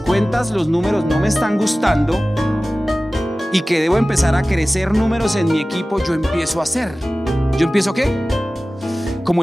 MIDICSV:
0, 0, Header, 1, 6, 480
1, 0, Start_track
1, 0, Tempo, 515021
1, 1018, Time_signature, 4, 2, 24, 8
1, 8677, End_track
2, 0, Start_track
2, 0, Title_t, "Hollow-body jazz guitar"
2, 0, Program_c, 0, 26
2, 85, Note_on_c, 0, 72, 92
2, 754, Note_off_c, 0, 72, 0
2, 1034, Note_on_c, 0, 73, 90
2, 1262, Note_off_c, 0, 73, 0
2, 1266, Note_on_c, 0, 75, 98
2, 1737, Note_off_c, 0, 75, 0
2, 1740, Note_on_c, 0, 77, 93
2, 1961, Note_off_c, 0, 77, 0
2, 1972, Note_on_c, 0, 72, 91
2, 2207, Note_on_c, 0, 73, 97
2, 2221, Note_off_c, 0, 72, 0
2, 2679, Note_off_c, 0, 73, 0
2, 2683, Note_on_c, 0, 75, 85
2, 2909, Note_off_c, 0, 75, 0
2, 2913, Note_on_c, 0, 72, 88
2, 3158, Note_off_c, 0, 72, 0
2, 3162, Note_on_c, 0, 73, 89
2, 3638, Note_on_c, 0, 68, 68
2, 3662, Note_off_c, 0, 73, 0
2, 4290, Note_off_c, 0, 68, 0
2, 4290, Note_on_c, 0, 66, 68
2, 4568, Note_off_c, 0, 66, 0
2, 4889, Note_on_c, 0, 68, 70
2, 5118, Note_off_c, 0, 68, 0
2, 5125, Note_on_c, 0, 70, 85
2, 5591, Note_on_c, 0, 72, 78
2, 5603, Note_off_c, 0, 70, 0
2, 5814, Note_off_c, 0, 72, 0
2, 5818, Note_on_c, 0, 75, 82
2, 6499, Note_off_c, 0, 75, 0
2, 6773, Note_on_c, 0, 67, 76
2, 7016, Note_off_c, 0, 67, 0
2, 7019, Note_on_c, 0, 68, 84
2, 7509, Note_off_c, 0, 68, 0
2, 7512, Note_on_c, 0, 70, 85
2, 7751, Note_off_c, 0, 70, 0
2, 7751, Note_on_c, 0, 72, 90
2, 8427, Note_off_c, 0, 72, 0
2, 8677, End_track
3, 0, Start_track
3, 0, Title_t, "Tine electric piano"
3, 0, Program_c, 1, 4
3, 0, Control_c, 1, 64, 127
3, 0, Note_on_c, 1, 64, 49
3, 0, Note_on_c, 1, 72, 46
3, 0, Note_on_c, 1, 74, 44
3, 0, Note_on_c, 1, 78, 51
3, 730, Note_off_c, 1, 64, 0
3, 738, Note_off_c, 1, 72, 0
3, 747, Note_off_c, 1, 74, 0
3, 757, Note_on_c, 1, 64, 43
3, 758, Note_off_c, 1, 78, 0
3, 770, Note_on_c, 1, 72, 40
3, 783, Note_on_c, 1, 74, 41
3, 790, Note_on_c, 1, 78, 48
3, 983, Note_on_c, 1, 63, 50
3, 1003, Note_on_c, 1, 70, 47
3, 1007, Note_off_c, 1, 64, 0
3, 1014, Note_off_c, 1, 72, 0
3, 1020, Note_off_c, 1, 74, 0
3, 1020, Note_on_c, 1, 73, 47
3, 1023, Note_off_c, 1, 78, 0
3, 1028, Control_c, 1, 64, 0
3, 1039, Note_on_c, 1, 77, 55
3, 1210, Control_c, 1, 64, 127
3, 2880, Note_off_c, 1, 63, 0
3, 2890, Note_off_c, 1, 70, 0
3, 2898, Note_on_c, 1, 64, 47
3, 2899, Note_off_c, 1, 73, 0
3, 2908, Note_off_c, 1, 77, 0
3, 2918, Note_on_c, 1, 68, 43
3, 2940, Note_on_c, 1, 70, 45
3, 2947, Control_c, 1, 64, 0
3, 2951, Note_on_c, 1, 78, 54
3, 3108, Control_c, 1, 64, 127
3, 4798, Note_off_c, 1, 64, 0
3, 4808, Note_off_c, 1, 68, 0
3, 4819, Note_off_c, 1, 70, 0
3, 4822, Note_on_c, 1, 60, 50
3, 4825, Note_off_c, 1, 78, 0
3, 4864, Control_c, 1, 64, 0
3, 4864, Note_on_c, 1, 70, 42
3, 4884, Note_on_c, 1, 79, 49
3, 5010, Control_c, 1, 64, 127
3, 6721, Note_off_c, 1, 60, 0
3, 6743, Note_off_c, 1, 70, 0
3, 6747, Note_on_c, 1, 60, 48
3, 6753, Note_off_c, 1, 79, 0
3, 6763, Note_on_c, 1, 68, 42
3, 6781, Note_on_c, 1, 70, 47
3, 6787, Control_c, 1, 64, 0
3, 6802, Note_on_c, 1, 76, 53
3, 6931, Control_c, 1, 64, 127
3, 8409, Note_off_c, 1, 60, 0
3, 8417, Note_off_c, 1, 68, 0
3, 8426, Note_off_c, 1, 70, 0
3, 8432, Note_on_c, 1, 60, 44
3, 8437, Note_off_c, 1, 76, 0
3, 8438, Note_on_c, 1, 68, 42
3, 8447, Note_on_c, 1, 70, 40
3, 8457, Note_on_c, 1, 76, 48
3, 8670, Note_off_c, 1, 68, 0
3, 8677, Note_off_c, 1, 60, 0
3, 8677, Note_off_c, 1, 70, 0
3, 8677, Note_off_c, 1, 76, 0
3, 8677, End_track
4, 0, Start_track
4, 0, Title_t, "Nylon-string guitar"
4, 0, Program_c, 2, 24
4, 60, Note_on_c, 2, 45, 56
4, 65, Note_on_c, 2, 54, 55
4, 65, Note_on_c, 2, 60, 58
4, 72, Note_on_c, 2, 64, 66
4, 538, Note_off_c, 2, 54, 0
4, 539, Note_off_c, 2, 60, 0
4, 541, Note_off_c, 2, 64, 0
4, 774, Note_on_c, 2, 53, 57
4, 776, Note_on_c, 2, 58, 65
4, 780, Note_on_c, 2, 63, 64
4, 994, Note_off_c, 2, 45, 0
4, 1022, Note_on_c, 2, 49, 55
4, 1457, Note_off_c, 2, 53, 0
4, 1457, Note_off_c, 2, 58, 0
4, 1459, Note_off_c, 2, 63, 0
4, 1501, Note_on_c, 2, 53, 52
4, 1504, Note_on_c, 2, 58, 60
4, 1509, Note_on_c, 2, 63, 66
4, 1954, Note_off_c, 2, 49, 0
4, 1975, Note_off_c, 2, 53, 0
4, 1977, Note_off_c, 2, 58, 0
4, 1978, Note_off_c, 2, 63, 0
4, 1979, Note_on_c, 2, 44, 57
4, 2202, Note_on_c, 2, 53, 58
4, 2206, Note_on_c, 2, 58, 56
4, 2214, Note_on_c, 2, 63, 66
4, 2410, Note_off_c, 2, 53, 0
4, 2412, Note_off_c, 2, 58, 0
4, 2416, Note_off_c, 2, 63, 0
4, 2441, Note_on_c, 2, 53, 58
4, 2444, Note_on_c, 2, 58, 58
4, 2454, Note_on_c, 2, 63, 68
4, 2890, Note_off_c, 2, 53, 0
4, 2891, Note_off_c, 2, 58, 0
4, 2896, Note_off_c, 2, 63, 0
4, 2912, Note_off_c, 2, 44, 0
4, 2921, Note_on_c, 2, 54, 56
4, 2922, Note_on_c, 2, 58, 53
4, 2922, Note_on_c, 2, 64, 57
4, 2927, Note_on_c, 2, 68, 65
4, 3571, Note_off_c, 2, 58, 0
4, 3574, Note_off_c, 2, 64, 0
4, 3575, Note_off_c, 2, 68, 0
4, 3864, Note_off_c, 2, 54, 0
4, 3888, Note_on_c, 2, 58, 57
4, 3892, Note_on_c, 2, 49, 55
4, 3899, Note_on_c, 2, 64, 55
4, 3899, Note_on_c, 2, 68, 65
4, 4368, Note_off_c, 2, 58, 0
4, 4372, Note_off_c, 2, 64, 0
4, 4373, Note_off_c, 2, 68, 0
4, 4615, Note_on_c, 2, 60, 56
4, 4625, Note_on_c, 2, 67, 63
4, 4627, Note_on_c, 2, 70, 66
4, 4830, Note_off_c, 2, 49, 0
4, 4857, Note_on_c, 2, 56, 54
4, 5296, Note_off_c, 2, 60, 0
4, 5301, Note_off_c, 2, 67, 0
4, 5301, Note_off_c, 2, 70, 0
4, 5324, Note_on_c, 2, 60, 54
4, 5333, Note_on_c, 2, 67, 51
4, 5336, Note_on_c, 2, 70, 63
4, 5638, Note_off_c, 2, 60, 0
4, 5643, Note_off_c, 2, 67, 0
4, 5643, Note_off_c, 2, 70, 0
4, 5791, Note_off_c, 2, 56, 0
4, 5816, Note_on_c, 2, 51, 53
4, 5817, Note_on_c, 2, 60, 60
4, 5820, Note_on_c, 2, 67, 55
4, 5825, Note_on_c, 2, 70, 62
4, 6497, Note_off_c, 2, 60, 0
4, 6499, Note_off_c, 2, 67, 0
4, 6501, Note_off_c, 2, 70, 0
4, 6541, Note_on_c, 2, 58, 61
4, 6545, Note_on_c, 2, 64, 65
4, 6547, Note_on_c, 2, 68, 71
4, 6752, Note_off_c, 2, 51, 0
4, 6773, Note_on_c, 2, 48, 53
4, 7461, Note_off_c, 2, 58, 0
4, 7462, Note_off_c, 2, 64, 0
4, 7462, Note_off_c, 2, 68, 0
4, 7498, Note_on_c, 2, 58, 62
4, 7500, Note_on_c, 2, 64, 57
4, 7505, Note_on_c, 2, 68, 65
4, 7711, Note_off_c, 2, 48, 0
4, 7740, Note_on_c, 2, 43, 56
4, 8179, Note_off_c, 2, 64, 0
4, 8180, Note_off_c, 2, 58, 0
4, 8183, Note_off_c, 2, 68, 0
4, 8219, Note_on_c, 2, 58, 62
4, 8223, Note_on_c, 2, 64, 54
4, 8227, Note_on_c, 2, 68, 70
4, 8541, Note_off_c, 2, 58, 0
4, 8543, Note_off_c, 2, 64, 0
4, 8545, Note_off_c, 2, 68, 0
4, 8675, Note_off_c, 2, 43, 0
4, 8677, End_track
5, 0, Start_track
5, 0, Title_t, "Upright bass"
5, 0, Program_c, 3, 32
5, 61, Note_on_c, 3, 33, 87
5, 283, Note_off_c, 3, 33, 0
5, 298, Note_on_c, 3, 33, 83
5, 980, Note_off_c, 3, 33, 0
5, 1024, Note_on_c, 3, 37, 92
5, 1244, Note_off_c, 3, 37, 0
5, 1742, Note_on_c, 3, 32, 83
5, 1962, Note_off_c, 3, 32, 0
5, 1978, Note_on_c, 3, 32, 82
5, 2200, Note_off_c, 3, 32, 0
5, 2219, Note_on_c, 3, 32, 81
5, 2899, Note_off_c, 3, 32, 0
5, 2934, Note_on_c, 3, 42, 82
5, 3157, Note_off_c, 3, 42, 0
5, 3656, Note_on_c, 3, 37, 90
5, 3878, Note_off_c, 3, 37, 0
5, 3890, Note_on_c, 3, 37, 89
5, 4115, Note_off_c, 3, 37, 0
5, 4131, Note_on_c, 3, 37, 82
5, 4815, Note_off_c, 3, 37, 0
5, 4848, Note_on_c, 3, 44, 90
5, 5074, Note_off_c, 3, 44, 0
5, 5573, Note_on_c, 3, 39, 84
5, 5797, Note_off_c, 3, 39, 0
5, 5808, Note_on_c, 3, 39, 85
5, 6034, Note_off_c, 3, 39, 0
5, 6054, Note_on_c, 3, 39, 82
5, 6738, Note_off_c, 3, 39, 0
5, 6771, Note_on_c, 3, 36, 86
5, 6996, Note_off_c, 3, 36, 0
5, 7492, Note_on_c, 3, 43, 82
5, 7717, Note_off_c, 3, 43, 0
5, 7731, Note_on_c, 3, 43, 86
5, 7957, Note_off_c, 3, 43, 0
5, 7971, Note_on_c, 3, 43, 82
5, 8657, Note_off_c, 3, 43, 0
5, 8677, End_track
6, 0, Start_track
6, 0, Title_t, "Drums"
6, 55, Note_on_c, 9, 37, 59
6, 55, Note_on_c, 9, 42, 61
6, 59, Note_on_c, 9, 36, 61
6, 148, Note_off_c, 9, 37, 0
6, 148, Note_off_c, 9, 42, 0
6, 152, Note_off_c, 9, 36, 0
6, 299, Note_on_c, 9, 42, 42
6, 392, Note_off_c, 9, 42, 0
6, 540, Note_on_c, 9, 42, 38
6, 633, Note_off_c, 9, 42, 0
6, 777, Note_on_c, 9, 37, 56
6, 777, Note_on_c, 9, 42, 43
6, 781, Note_on_c, 9, 36, 53
6, 870, Note_off_c, 9, 37, 0
6, 870, Note_off_c, 9, 42, 0
6, 874, Note_off_c, 9, 36, 0
6, 1022, Note_on_c, 9, 36, 56
6, 1025, Note_on_c, 9, 42, 53
6, 1115, Note_off_c, 9, 36, 0
6, 1118, Note_off_c, 9, 42, 0
6, 1259, Note_on_c, 9, 42, 44
6, 1352, Note_off_c, 9, 42, 0
6, 1500, Note_on_c, 9, 37, 56
6, 1500, Note_on_c, 9, 42, 42
6, 1594, Note_off_c, 9, 37, 0
6, 1594, Note_off_c, 9, 42, 0
6, 1739, Note_on_c, 9, 36, 51
6, 1742, Note_on_c, 9, 42, 43
6, 1832, Note_off_c, 9, 36, 0
6, 1835, Note_off_c, 9, 42, 0
6, 1978, Note_on_c, 9, 36, 63
6, 1979, Note_on_c, 9, 42, 60
6, 2071, Note_off_c, 9, 36, 0
6, 2072, Note_off_c, 9, 42, 0
6, 2219, Note_on_c, 9, 37, 56
6, 2219, Note_on_c, 9, 42, 41
6, 2312, Note_off_c, 9, 37, 0
6, 2312, Note_off_c, 9, 42, 0
6, 2456, Note_on_c, 9, 42, 42
6, 2549, Note_off_c, 9, 42, 0
6, 2692, Note_on_c, 9, 42, 46
6, 2693, Note_on_c, 9, 36, 54
6, 2785, Note_off_c, 9, 42, 0
6, 2786, Note_off_c, 9, 36, 0
6, 2930, Note_on_c, 9, 37, 55
6, 2930, Note_on_c, 9, 42, 63
6, 2932, Note_on_c, 9, 36, 56
6, 3024, Note_off_c, 9, 37, 0
6, 3024, Note_off_c, 9, 42, 0
6, 3026, Note_off_c, 9, 36, 0
6, 3175, Note_on_c, 9, 42, 49
6, 3269, Note_off_c, 9, 42, 0
6, 3414, Note_on_c, 9, 42, 45
6, 3507, Note_off_c, 9, 42, 0
6, 3653, Note_on_c, 9, 36, 58
6, 3653, Note_on_c, 9, 42, 46
6, 3746, Note_off_c, 9, 42, 0
6, 3747, Note_off_c, 9, 36, 0
6, 3890, Note_on_c, 9, 37, 64
6, 3890, Note_on_c, 9, 42, 63
6, 3893, Note_on_c, 9, 36, 62
6, 3983, Note_off_c, 9, 37, 0
6, 3983, Note_off_c, 9, 42, 0
6, 3987, Note_off_c, 9, 36, 0
6, 4133, Note_on_c, 9, 42, 41
6, 4226, Note_off_c, 9, 42, 0
6, 4372, Note_on_c, 9, 42, 38
6, 4465, Note_off_c, 9, 42, 0
6, 4605, Note_on_c, 9, 37, 59
6, 4605, Note_on_c, 9, 42, 42
6, 4611, Note_on_c, 9, 36, 56
6, 4699, Note_off_c, 9, 37, 0
6, 4699, Note_off_c, 9, 42, 0
6, 4704, Note_off_c, 9, 36, 0
6, 4846, Note_on_c, 9, 42, 58
6, 4852, Note_on_c, 9, 36, 60
6, 4939, Note_off_c, 9, 42, 0
6, 4945, Note_off_c, 9, 36, 0
6, 5094, Note_on_c, 9, 42, 45
6, 5187, Note_off_c, 9, 42, 0
6, 5326, Note_on_c, 9, 37, 54
6, 5326, Note_on_c, 9, 42, 42
6, 5420, Note_off_c, 9, 37, 0
6, 5420, Note_off_c, 9, 42, 0
6, 5566, Note_on_c, 9, 42, 41
6, 5572, Note_on_c, 9, 36, 51
6, 5659, Note_off_c, 9, 42, 0
6, 5665, Note_off_c, 9, 36, 0
6, 5805, Note_on_c, 9, 42, 56
6, 5811, Note_on_c, 9, 36, 61
6, 5898, Note_off_c, 9, 42, 0
6, 5905, Note_off_c, 9, 36, 0
6, 6046, Note_on_c, 9, 37, 57
6, 6046, Note_on_c, 9, 42, 39
6, 6139, Note_off_c, 9, 37, 0
6, 6139, Note_off_c, 9, 42, 0
6, 6291, Note_on_c, 9, 42, 39
6, 6384, Note_off_c, 9, 42, 0
6, 6533, Note_on_c, 9, 36, 56
6, 6533, Note_on_c, 9, 42, 42
6, 6626, Note_off_c, 9, 36, 0
6, 6626, Note_off_c, 9, 42, 0
6, 6770, Note_on_c, 9, 37, 57
6, 6770, Note_on_c, 9, 42, 59
6, 6771, Note_on_c, 9, 36, 62
6, 6863, Note_off_c, 9, 37, 0
6, 6863, Note_off_c, 9, 42, 0
6, 6865, Note_off_c, 9, 36, 0
6, 7013, Note_on_c, 9, 42, 44
6, 7107, Note_off_c, 9, 42, 0
6, 7250, Note_on_c, 9, 42, 44
6, 7343, Note_off_c, 9, 42, 0
6, 7493, Note_on_c, 9, 36, 54
6, 7493, Note_on_c, 9, 42, 46
6, 7586, Note_off_c, 9, 36, 0
6, 7586, Note_off_c, 9, 42, 0
6, 7730, Note_on_c, 9, 37, 60
6, 7730, Note_on_c, 9, 42, 62
6, 7732, Note_on_c, 9, 36, 61
6, 7824, Note_off_c, 9, 37, 0
6, 7824, Note_off_c, 9, 42, 0
6, 7825, Note_off_c, 9, 36, 0
6, 7971, Note_on_c, 9, 42, 44
6, 8065, Note_off_c, 9, 42, 0
6, 8208, Note_on_c, 9, 42, 42
6, 8301, Note_off_c, 9, 42, 0
6, 8447, Note_on_c, 9, 37, 62
6, 8447, Note_on_c, 9, 42, 45
6, 8452, Note_on_c, 9, 36, 54
6, 8540, Note_off_c, 9, 37, 0
6, 8540, Note_off_c, 9, 42, 0
6, 8545, Note_off_c, 9, 36, 0
6, 8677, End_track
0, 0, End_of_file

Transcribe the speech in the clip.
cuentas, los números no me están gustando y que debo empezar a crecer números en mi equipo, yo empiezo a hacer. ¿Yo empiezo qué? Como